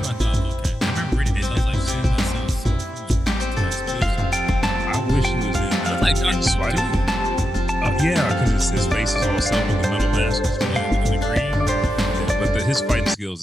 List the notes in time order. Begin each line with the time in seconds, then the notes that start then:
Already playing: C4 D4 E4 G4
0.04 shaker
0.20 A1 E4, shaker
0.34 mid tom, shaker
0.51 shaker
0.65 A2, kick, shaker
0.81 G4, snare, mid tom, shaker
0.96 shaker
1.12 A1, shaker
1.26 mid tom, shaker
1.42 C4, shaker
1.57 A1 C4, kick, shaker
1.73 E4, mid tom, shaker
1.87 G4, shaker
2.04 A1 C4, kick, shaker
2.18 snare, mid tom, shaker
2.35 shaker
2.49 kick, shaker
2.65 A1 E4, mid tom, shaker
2.80 shaker
2.96 shaker
3.10 A1, kick, mid tom, shaker
3.26 G4, snare, shaker
3.40 C4, shaker
3.56 E1 A4, mid tom, shaker
3.72 shaker
3.87 C4, shaker
4.01 F1 F3 C4 G4 F5, kick, shaker
4.18 F4, mid tom, darbuka tek, shaker
4.32 A4 G5, shaker
4.48 F1 C4, kick, darbuka tek, shaker
4.63 A5, snare, mid tom, shaker
4.80 shaker
4.94 darbuka tek, darbuka dum, shaker
5.09 F1 F4, mid tom, shaker
5.24 G5, shaker
5.41 darbuka ka, shaker
5.54 F2 F5, kick, mid tom, darbuka tek, shaker
5.71 A4, snare, shaker
5.85 F5, shaker
6.02 F1, mid tom, shaker
6.16 shaker
6.32 C4, shaker
6.46 F1 C4 G5, kick, mid tom, shaker
6.63 F4, darbuka tek, shaker
6.77 A4 A5, darbuka dum, shaker
6.93 F1 C4, kick, mid tom, darbuka tek, shaker
7.08 A5, snare, shaker
7.24 darbuka ka, shaker
7.38 kick, mid tom, darbuka tek, shaker
7.54 F1 F4, shaker
7.69 A5, shaker
7.85 mid tom, darbuka ka, darbuka tek, shaker
7.99 F2 G5, kick, darbuka ka, shaker
8.16 A4, snare, shaker
8.29 F5, mid tom, shaker
8.46 F1, darbuka ka, shaker
8.60 darbuka tek, shaker
8.77 C4, mid tom, shaker
8.91 G1 G3 D4 A4 D5, kick, shaker
9.08 F4, darbuka tek, shaker
9.16 D5
9.22 G4 C5, mid tom, shaker
9.38 G1 D4, kick, darbuka tek, shaker
9.46 F5
9.52 D5, snare, shaker
9.69 mid tom, shaker
9.83 C5, darbuka tek, darbuka dum, shaker
10.00 G1 F4, shaker
10.13 mid tom, shaker
10.30 darbuka ka, shaker
10.44 G2, kick, darbuka tek, shaker
10.61 G4, snare, mid tom, shaker
10.75 F5, shaker
10.92 G1, shaker
11.05 mid tom, shaker
11.22 D4, shaker
11.36 G1 D4 D5, kick, shaker
11.53 F4, mid tom, darbuka tek, shaker
11.60 D5
11.67 G4 C5, darbuka dum, shaker
11.84 G1 D4, kick, darbuka tek, shaker
11.98 snare, mid tom, shaker
12.14 darbuka ka, shaker
12.28 D5, kick, darbuka tek, shaker
12.45 G1 F4, mid tom, shaker
12.59 shaker
12.76 darbuka ka, darbuka tek, shaker
12.89 G1 F4, kick, mid tom, darbuka ka, shaker
13.06 G4, snare, shaker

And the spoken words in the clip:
what I thought. Okay, I remember reading this. and I was like, man, that sounds so familiar. Taskmaster. Dude, I wish he was in, uh, like in Doctor Spider Doom. Uh, yeah, because his his face is all silver, the metal mask and stuff. Yeah, Yeah, and, and the green. Yeah, but the, his fighting skills